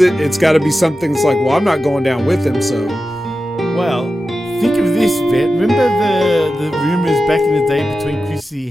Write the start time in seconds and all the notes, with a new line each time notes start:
0.06 G2 G3 A#3 D4 G4
0.41 A#3
0.62 A#4
1.15 G#4
1.50 G4
2.18 G2 D4
2.53 G#2 G4
2.88 A#2 A#4
3.24 A#3
3.58 F3 G4
4.28 F4
4.64 D4
5.00 F4
5.68 G#2 G#4
6.03 C4
6.21 C5
6.38 D#3
6.73 A#4
7.07 G#4
7.77 G#2 D#4
8.12 G2